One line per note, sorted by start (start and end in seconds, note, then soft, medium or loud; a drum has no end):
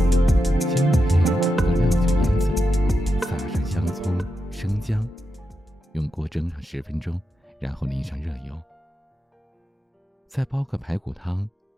0.00 0.38 F1 loud
0.00 2.21 D3 medium
0.00 1.21 F3 medium
0.00 2.21 F3 medium
0.00 1.22 C4 medium
0.00 2.20 C4 medium
0.00 1.24 D4 medium
0.00 7.42 F4 medium
0.00 1.25 A4 medium
0.00 7.42 A4 medium
0.12 open hi-hat medium
0.12 shaker soft
0.28 kick loud
0.28 shaker soft
0.45 0.57 F1 medium
0.45 open hi-hat soft
0.45 shaker soft
0.61 shaker medium
0.77 open hi-hat medium
0.77 shaker soft
0.93 kick loud
0.93 shaker soft
1.10 1.22 F2 loud
1.10 open hi-hat soft
1.10 shaker soft
1.24 1.38 F3 medium
1.24 1.38 C4 medium
1.24 1.39 D4 medium
1.24 1.39 A4 medium
1.24 shaker medium
1.39 2.18 F3 medium
1.39 2.19 C4 medium
1.39 open hi-hat medium
1.39 shaker soft
1.44 2.21 D4 medium
1.44 2.22 A4 medium
1.58 2.10 F1 medium
1.58 kick loud
1.58 cross-stick medium
1.58 shaker soft
1.75 shaker soft
1.91 shaker medium
2.08 2.50 G1 medium
2.08 open hi-hat medium
2.08 shaker soft
2.21 7.41 D3 medium
2.21 3.82 G3 medium
2.21 7.42 G3 medium
2.21 3.83 A#3 medium
2.21 7.42 A#3 medium
2.21 kick loud
2.21 shaker soft
2.25 3.84 F4 medium
2.25 3.85 A4 medium
2.41 open hi-hat soft
2.41 shaker soft
2.57 2.99 G1 medium
2.57 shaker medium
2.73 open hi-hat soft
2.73 shaker soft
2.89 kick medium
2.89 shaker soft
3.06 3.18 G1 medium
3.06 open hi-hat soft
3.06 shaker soft
3.22 cross-stick medium
3.22 shaker medium
3.39 open hi-hat soft
3.39 shaker soft
3.54 kick loud
3.54 shaker soft
3.71 3.83 G2 medium
3.71 open hi-hat soft
3.71 shaker soft
3.86 3.99 G3 medium
3.86 4.00 A#3 medium
3.86 4.00 F4 medium
3.86 4.01 A4 medium
3.86 shaker medium
4.01 4.80 G3 medium
4.01 4.81 A#3 medium
4.01 open hi-hat soft
4.01 shaker soft
4.06 4.82 F4 medium
4.06 4.83 A4 medium
4.20 4.62 G1 medium
4.20 kick loud
4.20 cross-stick medium
4.20 shaker soft
4.37 shaker soft
4.53 shaker medium
4.69 5.11 G1 medium
4.69 open hi-hat soft
4.69 shaker soft
4.82 6.43 G3 medium
4.82 6.44 A#3 medium
4.82 kick loud
4.82 shaker soft
4.86 6.45 F4 medium
4.86 6.46 A4 medium
5.02 open hi-hat soft
5.02 shaker soft
5.18 5.60 G1 medium
5.18 shaker medium
5.34 open hi-hat soft
5.34 shaker soft
5.50 kick medium
5.50 shaker soft
5.66 5.78 G1 medium
5.66 open hi-hat soft
5.66 shaker soft
5.84 shaker medium
6.00 open hi-hat soft
6.00 shaker soft
6.15 kick loud
6.15 shaker soft
6.32 6.44 G2 loud
6.32 open hi-hat soft
6.32 shaker soft
6.45 7.40 G3 medium
6.45 7.41 A#3 medium
6.45 shaker medium
6.49 7.43 F4 medium
6.49 7.44 A4 medium
6.65 open hi-hat soft
6.65 shaker soft
6.80 7.31 G2 medium
6.80 kick loud
6.80 cross-stick medium
6.80 shaker soft
6.98 shaker soft
7.14 shaker medium
7.30 7.42 F1 medium
7.30 open hi-hat soft
7.30 shaker soft